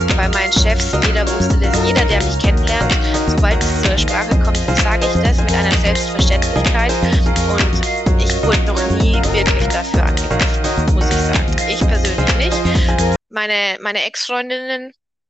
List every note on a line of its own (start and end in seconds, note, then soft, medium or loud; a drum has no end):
0.00 0.16 F2 loud
0.00 1.19 A#4 medium
0.00 1.19 F5 medium
0.00 1.19 C#6 medium
0.00 2.45 F6 medium
0.00 cabasa soft
0.09 0.54 F#3 medium
0.09 0.54 F4 medium
0.09 0.54 F#4 medium
0.09 0.54 A#4 medium
0.09 0.54 D#5 medium
0.09 kick loud
0.09 clap loud
0.09 closed hi-hat medium
0.09 cabasa soft
0.23 0.30 F2 loud
0.23 closed hi-hat medium
0.23 cabasa soft
0.33 3.10 C#4 medium
0.33 0.49 F5 medium
0.33 finger snap medium
0.33 open hi-hat loud
0.33 cabasa medium
0.46 closed hi-hat soft
0.46 cabasa soft
0.56 0.87 F#2 loud
0.56 0.90 F#3 medium
0.56 0.90 F4 medium
0.56 0.90 F#4 medium
0.56 0.90 A#4 medium
0.56 0.90 C#5 medium
0.56 kick loud
0.56 closed hi-hat medium
0.56 cabasa soft
0.70 closed hi-hat medium
0.70 cabasa soft
0.74 3.10 C#5 medium
0.74 3.10 A#5 medium
0.80 finger snap medium
0.80 open hi-hat loud
0.80 cabasa medium
0.93 1.00 C#2 medium
0.93 1.24 F#3 loud
0.93 1.24 F4 medium
0.93 1.24 F#4 medium
0.93 1.24 A#4 medium
0.93 1.24 D#5 loud
0.93 closed hi-hat soft
0.93 cabasa soft
1.03 kick loud
1.03 clap loud
1.03 closed hi-hat medium
1.03 cabasa soft
1.12 3.10 G#5 medium
1.17 closed hi-hat medium
1.17 cabasa soft
1.27 1.44 F#3 medium
1.27 1.44 F4 medium
1.27 1.44 F#4 medium
1.27 1.44 A#4 medium
1.27 1.35 C#5 medium
1.27 1.44 C#5 loud
1.27 open hi-hat loud
1.27 cabasa medium
1.40 1.68 F#2 medium
1.40 1.46 C#5 medium
1.40 closed hi-hat soft
1.40 cabasa soft
1.50 kick loud
1.50 closed hi-hat medium
1.50 swell medium
1.50 cabasa soft
1.63 1.72 F#3 medium
1.63 1.72 F4 medium
1.63 1.72 F#4 medium
1.63 1.72 A#4 medium
1.63 1.72 F5 loud
1.63 closed hi-hat medium
1.63 cabasa soft
1.73 2.04 F#2 medium
1.73 1.85 F#3 medium
1.73 1.85 F4 medium
1.73 1.85 F#4 medium
1.73 1.85 A#4 medium
1.73 2.20 A#4 loud
1.73 1.85 D#5 loud
1.73 finger snap medium
1.73 open hi-hat loud
1.73 cabasa medium
1.87 closed hi-hat soft
1.87 cabasa soft
1.97 kick loud
1.97 clap loud
1.97 closed hi-hat medium
1.97 cabasa soft
2.10 2.39 C#2 loud
2.10 2.25 F#3 medium
2.10 2.25 F4 medium
2.10 2.25 F#4 medium
2.10 2.25 A#4 medium
2.10 2.25 F5 medium
2.10 clap soft
2.10 closed hi-hat medium
2.10 cabasa soft
2.20 finger snap medium
2.20 open hi-hat loud
2.20 cabasa medium
2.34 closed hi-hat soft
2.34 cabasa soft
2.44 2.74 D#2 loud
2.44 2.77 D#3 medium
2.44 4.83 D#4 medium
2.44 2.77 F#4 medium
2.44 2.77 A#4 medium
2.44 2.77 C#5 medium
2.44 2.77 D#5 medium
2.44 9.93 D#5 medium
2.44 kick loud
2.44 closed hi-hat medium
2.44 cabasa soft
2.57 closed hi-hat medium
2.57 cabasa soft
2.67 finger snap medium
2.67 open hi-hat loud
2.67 cabasa medium
2.81 2.88 A#1 medium
2.81 3.12 D#3 medium
2.81 3.12 F#4 medium
2.81 3.12 A#4 medium
2.81 3.12 C#5 medium
2.81 3.12 F5 loud
2.81 closed hi-hat soft
2.81 cabasa soft
2.90 4.80 A#4 medium
2.90 kick loud
2.90 clap loud
2.90 closed hi-hat medium
2.90 cabasa soft
3.04 closed hi-hat medium
3.04 cabasa soft
3.12 3.31 D#3 medium
3.12 3.31 F#4 medium
3.12 3.31 A#4 medium
3.12 3.31 C#5 medium
3.12 3.31 D#5 loud
3.12 4.08 F#5 medium
3.12 open hi-hat loud
3.12 cabasa medium
3.28 3.56 D#2 medium
3.28 closed hi-hat soft
3.28 cabasa soft
3.38 kick loud
3.38 closed hi-hat medium
3.38 cabasa soft
3.51 3.82 D#3 loud
3.51 3.82 F#4 medium
3.51 3.82 A#4 medium
3.51 3.82 C#5 medium
3.51 3.82 F#5 loud
3.51 closed hi-hat medium
3.51 cabasa soft
3.61 3.91 D#2 medium
3.61 finger snap medium
3.61 open hi-hat loud
3.61 cabasa medium
3.74 closed hi-hat soft
3.74 cabasa soft
3.84 4.29 F3 medium
3.84 4.29 F4 medium
3.84 4.29 G#4 medium
3.84 4.29 C5 medium
3.84 4.29 F5 medium
3.84 kick loud
3.84 clap loud
3.84 closed hi-hat medium
3.84 cabasa soft
3.98 4.05 D#2 loud
3.98 closed hi-hat medium
3.98 cabasa soft
4.08 6.71 F4 loud
4.08 4.24 F5 medium
4.08 finger snap medium
4.08 open hi-hat loud
4.08 cabasa medium
4.21 5.96 C5 medium
4.21 closed hi-hat soft
4.21 cabasa soft
4.30 4.62 F2 loud
4.30 4.65 F3 medium
4.30 4.65 F4 medium
4.30 4.65 G#4 medium
4.30 4.65 C5 medium
4.30 4.65 D#5 medium
4.30 8.69 F5 medium
4.30 kick loud
4.30 closed hi-hat medium
4.30 cabasa soft
4.45 closed hi-hat medium
4.45 cabasa soft
4.50 6.71 G#5 medium
4.55 finger snap medium
4.55 open hi-hat loud
4.55 cabasa medium
4.68 4.75 C2 medium
4.68 4.99 F3 loud
4.68 4.99 F4 medium
4.68 4.99 G#4 medium
4.68 4.99 C5 medium
4.68 4.99 F5 loud
4.68 closed hi-hat soft
4.68 cabasa soft
4.78 kick loud
4.78 clap loud
4.78 closed hi-hat medium
4.78 cabasa soft
4.92 closed hi-hat medium
4.92 cabasa soft
5.02 5.19 F3 medium
5.02 5.19 F4 medium
5.02 5.19 G#4 medium
5.02 5.10 C5 medium
5.02 5.19 C5 medium
5.02 5.19 D#5 loud
5.02 open hi-hat loud
5.02 cabasa medium
5.15 5.43 F2 medium
5.15 5.21 C5 medium
5.15 closed hi-hat soft
5.15 cabasa soft
5.25 kick loud
5.25 closed hi-hat medium
5.25 cabasa soft
5.38 5.70 F3 loud
5.38 5.70 F4 medium
5.38 5.70 G#4 medium
5.38 5.70 C5 medium
5.38 5.70 G#5 loud
5.38 closed hi-hat medium
5.38 cabasa soft
5.48 5.79 F2 loud
5.48 5.65 A#4 medium
5.48 finger snap medium
5.48 open hi-hat loud
5.48 cabasa medium
5.62 closed hi-hat soft
5.62 cabasa soft
5.72 6.16 F3 medium
5.72 6.16 F4 medium
5.72 6.16 G#4 medium
5.72 6.16 D#5 medium
5.72 kick loud
5.72 clap loud
5.72 closed hi-hat medium
5.72 cabasa soft
5.85 5.92 F2 loud
5.85 6.01 C5 loud
5.85 clap soft
5.85 closed hi-hat medium
5.85 cabasa soft
5.95 8.69 A#4 medium
5.95 finger snap medium
5.95 open hi-hat loud
5.95 cabasa medium
6.09 closed hi-hat soft
6.09 cabasa soft
6.19 6.49 F2 loud
6.19 6.52 F3 medium
6.19 6.52 F4 medium
6.19 6.52 G#4 medium
6.19 6.52 A#4 medium
6.19 6.52 C#5 loud
6.19 kick loud
6.19 closed hi-hat medium
6.19 cabasa soft
6.32 closed hi-hat medium
6.32 cabasa soft
6.42 finger snap medium
6.42 open hi-hat loud
6.42 cabasa medium
6.55 6.63 C2 medium
6.55 6.87 F3 loud
6.55 6.87 F4 medium
6.55 6.87 G#4 medium
6.55 6.87 A#4 medium
6.55 6.87 D#5 loud
6.55 8.69 C#6 medium
6.55 cabasa soft
6.66 kick loud
6.66 clap loud
6.66 closed hi-hat medium
6.66 cabasa soft
6.79 closed hi-hat medium
6.79 cabasa soft
6.89 7.06 F3 medium
6.89 7.06 F4 medium
6.89 7.06 G#4 medium
6.89 7.06 A#4 medium
6.89 7.06 C5 loud
6.89 open hi-hat loud
6.89 cabasa medium
7.03 7.31 F2 medium
7.03 closed hi-hat soft
7.03 cabasa soft
7.13 kick loud
7.13 closed hi-hat medium
7.13 cabasa soft
7.26 7.57 F3 loud
7.26 7.57 F4 medium
7.26 7.57 G#4 medium
7.26 7.57 A#4 medium
7.26 7.57 F5 loud
7.26 closed hi-hat soft
7.26 cabasa soft
7.36 7.66 F2 loud
7.36 finger snap medium
7.36 open hi-hat loud
7.36 cabasa medium
7.49 closed hi-hat soft
7.49 cabasa soft
7.59 8.04 F#3 medium
7.59 8.04 F4 medium
7.59 8.04 F#4 medium
7.59 8.04 D#5 medium
7.59 kick loud
7.59 clap loud
7.59 closed hi-hat medium
7.59 cabasa soft
7.73 7.80 F2 loud
7.73 closed hi-hat medium
7.73 cabasa soft
7.83 10.60 C#4 medium
7.83 7.99 F5 loud
7.83 finger snap medium
7.83 open hi-hat loud
7.83 cabasa medium
7.96 closed hi-hat soft
7.96 cabasa soft
8.01 10.60 C#5 medium
8.06 8.37 F#2 loud
8.06 8.40 F#3 medium
8.06 8.40 F4 medium
8.06 8.40 F#4 medium
8.06 8.40 A#4 medium
8.06 8.40 C#5 medium
8.06 kick loud
8.06 closed hi-hat medium
8.06 cabasa soft
8.20 closed hi-hat medium
8.20 cabasa soft
8.30 finger snap medium
8.30 open hi-hat loud
8.30 cabasa medium
8.43 8.50 C#2 medium
8.43 8.74 F#3 loud
8.43 8.74 F4 medium
8.43 8.74 F#4 medium
8.43 8.74 A#4 medium
8.43 8.74 D#5 loud
8.43 closed hi-hat soft
8.43 cabasa soft
8.53 kick loud
8.53 clap loud
8.53 closed hi-hat medium
8.53 cabasa soft
8.67 10.60 G#5 medium
8.67 10.60 A#5 medium
8.67 closed hi-hat medium
8.67 cabasa soft
8.76 8.94 F#3 medium
8.76 8.94 F4 medium
8.76 8.94 F#4 medium
8.76 8.94 A#4 medium
8.76 8.94 C#5 loud
8.76 8.85 C#5 medium
8.76 open hi-hat loud
8.76 cabasa medium
8.90 9.19 F#2 medium
8.90 8.96 C#5 medium
8.90 closed hi-hat soft
8.90 cabasa soft
9.00 kick loud
9.00 closed hi-hat medium
9.00 cabasa soft
9.13 9.21 F#3 medium
9.13 9.21 F4 medium
9.13 9.21 F#4 medium
9.13 9.21 A#4 medium
9.13 9.21 F5 loud
9.13 closed hi-hat medium
9.13 cabasa soft
9.23 9.62 F#1 loud
9.23 9.35 F#3 medium
9.23 9.35 F4 medium
9.23 9.35 F#4 medium
9.23 9.35 A#4 medium
9.23 9.70 A#4 medium
9.23 9.35 D#5 loud
9.23 finger snap medium
9.23 open hi-hat loud
9.23 cabasa medium
9.37 closed hi-hat soft
9.37 cabasa soft
9.47 kick loud
9.47 clap loud
9.47 closed hi-hat medium
9.47 cabasa soft
9.60 9.67 C#2 medium
9.60 9.75 F#3 medium
9.60 9.75 F4 medium
9.60 9.75 F#4 medium
9.60 9.75 A#4 medium
9.60 9.75 F5 medium
9.60 clap soft
9.60 closed hi-hat medium
9.60 cabasa soft
9.70 finger snap medium
9.70 open hi-hat loud
9.70 cabasa medium
9.84 closed hi-hat soft
9.84 cabasa soft
9.94 10.24 D#2 loud
9.94 10.27 D#3 medium
9.94 12.34 D#4 medium
9.94 10.27 F#4 medium
9.94 10.27 A#4 medium
9.94 10.27 C#5 medium
9.94 10.27 D#5 medium
9.94 13.16 D#5 medium
9.94 kick loud
9.94 closed hi-hat medium
9.94 cabasa soft
10.07 closed hi-hat medium
10.07 cabasa soft
10.17 finger snap medium
10.17 open hi-hat loud
10.17 cabasa medium
10.30 10.38 A#1 medium
10.30 10.62 D#3 loud
10.30 10.62 F#4 medium
10.30 12.20 A#4 medium
10.30 10.62 A#4 medium
10.30 10.62 C#5 medium
10.30 10.62 F5 loud
10.30 closed hi-hat soft
10.30 cabasa soft
10.41 kick loud
10.41 clap loud
10.41 closed hi-hat medium
10.41 cabasa soft
10.45 11.58 F#5 medium
10.54 closed hi-hat medium
10.54 cabasa soft
10.64 10.81 D#3 medium
10.64 10.81 F#4 medium
10.64 10.81 A#4 medium
10.64 10.81 C#5 medium
10.64 10.81 D#5 loud
10.64 open hi-hat loud
10.64 cabasa medium
10.78 11.06 D#2 medium
10.78 closed hi-hat soft
10.78 cabasa soft
10.88 kick loud
10.88 closed hi-hat medium
10.88 cabasa soft
11.01 11.32 D#3 loud
11.01 11.32 F#4 medium
11.01 11.32 A#4 medium
11.01 11.32 C#5 medium
11.01 11.32 F#5 loud
11.01 closed hi-hat medium
11.01 cabasa soft
11.11 11.41 D#2 medium
11.11 finger snap medium
11.11 open hi-hat loud
11.11 cabasa medium
11.24 closed hi-hat soft
11.24 cabasa soft
11.34 11.79 F3 medium
11.34 11.79 F4 medium
11.34 11.79 G#4 medium
11.34 11.79 C5 medium
11.34 kick loud
11.34 clap loud
11.34 closed hi-hat medium
11.34 cabasa soft
11.48 11.55 D#2 loud
11.48 closed hi-hat medium
11.48 cabasa soft
11.58 13.16 F4 loud
11.58 11.74 F5 medium
11.58 finger snap medium
11.58 open hi-hat loud
11.58 cabasa medium
11.71 closed hi-hat soft
11.71 cabasa soft
11.79 12.12 F2 loud
11.79 12.15 F3 medium
11.79 12.15 F4 medium
11.79 12.15 G#4 medium
11.79 13.16 C5 medium
11.79 12.15 C5 medium
11.79 12.15 D#5 medium
11.79 kick loud
11.79 closed hi-hat medium
11.79 cabasa soft
11.95 closed hi-hat medium
11.95 cabasa soft
12.00 13.16 F5 medium
12.05 finger snap medium
12.05 open hi-hat loud
12.05 cabasa medium
12.18 12.25 C2 medium
12.18 12.49 F3 loud
12.18 12.49 F4 medium
12.18 12.49 G#4 medium
12.18 12.49 C5 medium
12.18 12.49 F5 loud
12.18 closed hi-hat soft
12.18 cabasa soft
12.28 kick loud
12.28 clap loud
12.28 closed hi-hat medium
12.28 cabasa soft
12.42 13.16 G#5 loud
12.42 closed hi-hat medium
12.42 cabasa soft
12.52 12.69 F3 medium
12.52 12.69 F4 medium
12.52 12.69 G#4 medium
12.52 12.69 C5 medium
12.52 12.60 C5 medium
12.52 12.69 D#5 loud
12.52 open hi-hat loud
12.52 cabasa medium
12.65 12.94 F2 medium
12.65 12.71 C5 medium
12.65 closed hi-hat soft
12.65 cabasa soft
12.75 kick loud
12.75 closed hi-hat medium
12.75 cabasa soft
12.88 13.16 F3 loud
12.88 13.16 F4 medium
12.88 13.16 G#4 medium
12.88 13.16 C5 medium
12.88 13.16 G#5 loud
12.88 closed hi-hat medium
12.88 cabasa soft
12.98 13.16 F2 medium
12.98 13.15 A#4 medium
12.98 finger snap medium
12.98 open hi-hat loud
12.98 cabasa medium
13.12 closed hi-hat soft
13.12 cabasa soft